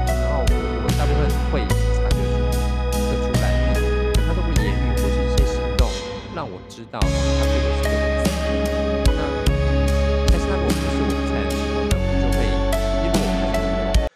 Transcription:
Already playing: B1 F#3 B3 F#4 B4 F#5 D#6
0.05 F#3 B3 F#4 A4 E5, closed hi-hat
0.47 F#3 B3 F#4 A4, kick, closed hi-hat
0.88 B1 B2 D#3 F#3 B3 F#4 A4, snare, closed hi-hat
1.29 F#3 B3 F#4 A4, closed hi-hat
1.69 A1 F#3 B3 F#4 A4 B4, closed hi-hat
2.10 B1 B2 D#3 G#3 B3 D#4 G#4 B4 D#5 G#5, kick, closed hi-hat
2.51 G#3 B3 D#4 G#4, closed hi-hat
2.93 G#3 B3 D#4 G#4, closed hi-hat
3.33 B1 B2 D#3 G#3 B3 D#4 G#4 D#5, snare, closed hi-hat
3.75 G#3 B3 D#4 G#4, closed hi-hat
4.14 A1 G#3 B3 D#4 G#4 B4, kick, closed hi-hat
4.56 B1 B2 D#3 G#3 B3 D#4 G#4 B4, kick, closed hi-hat
4.96 G#3 B3 D#4 G#4, closed hi-hat
5.38 G#3 B3 D#4 G#4, kick, closed hi-hat
5.79 kick, crash
7.01 C#2 C#3 E3 G#3 C#4 D#4 G#4 C#5 D#5 G#5 D#6, kick, crash
7.22 G#3 C#4 D#4 G#4
7.42 G#3 C#4 D#4 G#4, ride
7.63 G#4
7.83 G#3 C#4 D#4 G#4 D#5, ride
8.03 G#4
8.23 C#3 E3 G#3 C#4 D#4 G#4 D#5, snare, ride
8.43 G#3 C#4 D#4 G#4
8.64 G#3 C#4 D#4 G#4, ride
8.84 G#4
9.04 G#3 C#4 D#4 G#4 B4, kick, ride
9.24 G#4
9.45 C#2 C#3 E3 G#3 C#4 D#4 G#4 C#5, kick, ride
9.65 G#3 C#4 D#4 G#4
9.85 G#3 C#4 D#4 G#4, ride
10.06 G#4
10.26 G#3 C#4 D#4 G#4, kick, snare, ride
10.47 G#4
10.68 C#3 E3 G#3 C#4 D#4 G#4, snare, ride
10.89 G#3 C#4 D#4 G#4
11.09 G#3 C#4 D#4 G#4, ride
11.30 G#4
11.50 G#3 C#4 D#4 G#4, ride
11.72 G#4
11.91 F#1 F#3 C#4 E4 A4 C#5 F#5 A5, kick, ride
12.12 C#4 E4 A4
12.31 F#3 C#4 E4 A4, ride
12.53 C#4
12.72 F#3 C#4 E4 A4 E5, ride
12.93 C#4
13.13 F#3 C#4 E4 A4, snare, ride
13.34 C#4 E4 A4
13.54 F#3 C#4 E4 A4 E5, ride
13.75 C#4
13.94 F#3 C#4 E4 A4 D#5, kick, ride

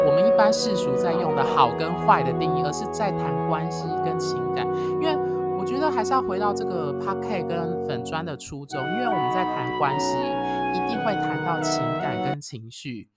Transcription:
Already playing: D#2 F#3 B3 C#5 D#5
0.52 F#3 B3 B4 D#5
1.23 A#4
1.58 E2 E3 B3 G#4 C#5
2.29 F#4
2.65 E3 B3 G#4 C#5
3.82 F#2 D#3 B3 F#4 F#5
6.24 C#3 A#3 F#5
8.72 B1 D#4 F#4 F#5
9.12 B5
9.86 C#4 F#4 A#5
10.23 G#5
10.92 D#3 B3 D#4 F#5
11.62 E5
12.00 D#2 F#3 B3 D#4 F#5

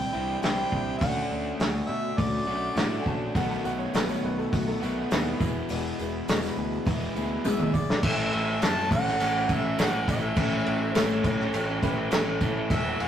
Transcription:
Already playing: C3 E3 G3 C4 D4 E4 G5
0.13 C2 C3 E3 G3 C4 D4 E4
0.42 C2 C3 E3 G3 C4 D4 E4 G5, snare, open hi-hat
0.71 C2 G3 D4 E4, kick
0.98 D2 D3 A3 C#4 F#5, kick, open hi-hat
1.02 A3 D4 F#4
1.30 D2 A3 C#4 F#4
1.59 D2 D3 A3 F#4, snare, open hi-hat
1.86 B2 E5
2.18 D2 D3 A3 C#4 F#4 D5, kick, open hi-hat
2.47 B1 D3 A3 C#4 D4 F#4
2.76 A2 D3 A3 C#4 D4 F#4, snare, open hi-hat
3.02 A#1 G#5, kick
3.06 A3 C#4 F#4 A5
3.34 B1 B2 D#3 A3 B3 F#4 F#5, kick, open hi-hat, tambourine
3.50 A5, tambourine
3.64 B1 A3 B3 F#4 F#5, tambourine
3.79 C#5, tambourine
3.94 B1 B2 D#3 A3 B3 F#4 B4, snare, open hi-hat, tambourine
4.09 C#5, tambourine
4.24 B1 B4, tambourine
4.38 A4, tambourine
4.52 B1 D#3 A3 B3 F#4, kick, open hi-hat
4.68 A4, tambourine
4.80 B1 B2 D#3 A3 B3 F#4, tambourine
5.10 D#2 B2 D#3 A3 B3 E4 F#4, snare, open hi-hat, tambourine
5.26 tambourine
5.39 E1 E2 B2 E3 G#3 B3 E4, kick, tambourine
5.69 E1 E2 B2 E3 G#3 B3 E4, open hi-hat
5.99 E1 E3 G#3 B3 E4, tambourine
6.28 E1 E2 B2 E3 G#3 B3 E4, snare, open hi-hat, tambourine
6.43 snare, tambourine
6.57 D2, tambourine
6.73 tambourine
6.85 E1 E2 B2 E3 G#3 B3 E4, kick, open hi-hat, tambourine
7.02 tambourine
7.15 D2 E2 B2 E3 G#3 B3 E4, tambourine
7.44 B1 E2 B2 E3 G#3 B3 E4 E5, high tom, tambourine
7.60 mid tom
7.73 B1 E3 G#3 B3 E4 D5, kick, tambourine
7.89 snare, tambourine
8.03 A1 A2 E3 A3 C#4 E4 A4 E5, kick, crash, tambourine
8.17 A3 C#4 A4
8.31 A1 E3 A3 C#4 A4 E5, crash
8.61 F#2 A2 E3 A3 C#4 E4 A4 A5, snare, tambourine, crash
8.91 A1 A3 C#4 E4 F#5, muted overdriven electric guitar stroke, kick, tambourine, crash
9.05 A3 C#4 A4, snare
9.20 A1 E3 A3 C#4 E4, tambourine, crash
9.34 A3 C#4 A4
9.49 A1 E3 A3 C#4 E4 A4, kick, tambourine, crash
9.53 E5
9.77 A1 A2 E3 A3 C#4 E4 A4, snare, tambourine, crash
9.81 F#5
9.92 A3 C#4 A4
10.07 A1 E3 A3 C#4 A4 E5, kick, tambourine, crash
10.22 A3 C#4 A4
10.36 A1 A2 E3 A3 C#4 E4 A4, kick, tambourine, crash
10.51 A3 C#4 A4
10.65 A1 E3 A3 C#4 A4, crash
10.91 A2 C5
10.95 A1 E3 A3 C#4 E4 A4 C#5, snare, tambourine, crash
11.24 A1 A3 C#4 E4 A4 C#5, muted overdriven electric guitar stroke, kick, tambourine, crash
11.39 A3 C#4 A4, snare
11.53 A1 E3 A3 C#4 E4 A4 C#5, tambourine, crash
11.68 A3 C#4 A4
11.82 A1 E3 A3 C#4 E4 G4 A4 B4, kick, tambourine, crash
12.11 A1 A2 E3 A3 C#4 E4 A4, snare, tambourine, crash
12.26 A3 C#4 A4
12.40 E3 A3 C#4 A4, kick, tambourine, crash
12.55 A3 C#4 A4
12.70 E1 E2 B2 E3 A3 B3 E4 A4 E5, kick, tambourine, crash
12.84 E3 A3 B3 A4
12.98 E1 E3 A3 B3 A4, crash
13.03 F#5

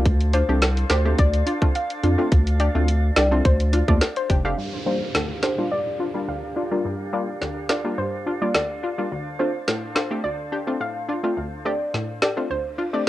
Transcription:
0.05 D2 D4 A4 C5 F5, kick, closed hi-hat
0.21 closed hi-hat
0.33 D4 F4 C5, closed hi-hat
0.49 C2 A3 C4 D4 G4
0.62 snare, closed hi-hat
0.77 closed hi-hat
0.90 D2 D4 G4 C5, snare, closed hi-hat
1.05 A3 C4 D4 G4
1.19 D2 D5, kick, closed hi-hat
1.34 closed hi-hat
1.47 D4 F4, closed hi-hat
1.62 A3 C4 D4 F4, kick
1.75 F5, closed hi-hat
1.90 closed hi-hat
2.03 F2 D4 F4, closed hi-hat
2.18 A3 C4 D4 F4
2.32 D2 D5, kick, closed hi-hat
2.47 closed hi-hat
2.60 D4 G4 D5, closed hi-hat
2.75 D2 A3 C4 D4 F4
2.88 closed hi-hat
3.16 C2 D4 G4 D5, snare, closed hi-hat
3.31 A3 C4 D4 F4
3.45 D2 C5, kick, closed hi-hat
3.60 closed hi-hat
3.73 D4 F4, closed hi-hat
3.88 D#2 A3 C4 D4 F4 D5, kick
4.01 snare, closed hi-hat
4.16 C5, closed hi-hat
4.30 F1 D4 G4, kick, closed hi-hat
4.45 A3 C4 D4 G4 F5
4.58 G2 D4 G4 A#4 F5, downlifter
4.86 G3 A#3 D4 F4 C5
5.15 D2, snare
5.43 D4 G4 C5, snare
5.58 G3 A#3 D4 F4
5.71 G2 D5
6.00 D4 F4
6.14 G3 A#3 D4 F4
6.28 D2 F5
6.56 D4 F4
6.71 G3 A#3 D4 F4
6.85 G2
7.13 G3 A#3 D4 F4 D5
7.41 D2, snare
7.69 D4 F4 D5, snare
7.85 G3 A#3 D4 F4
7.98 G2 C5
8.26 D4 F4
8.42 G3 A#3 D4 F4 D5
8.54 D2 D5, snare
8.83 D4 F4
8.98 G3 A#3 D4 F4
9.12 D2 A4 C5
9.39 A3 C4 D4 F4 C5
9.68 A2, snare
9.95 D4 F4 C5, snare
10.11 A3 C4 D4 G4
10.24 D2 D5
10.52 D4 G4
10.67 A3 C4 D4 F4
10.80 A2 F5
11.09 D4 F4
11.23 A3 C4 D4 F4
11.37 D2
11.65 A3 C4 D4 G4 D5
11.94 A2, snare
12.22 D4 G4 D5, snare
12.37 A3 C4 D4 F4
12.50 D2 C5, reverse cymbal
12.78 D4 F4
12.93 A3 C4 D4 G4 D5

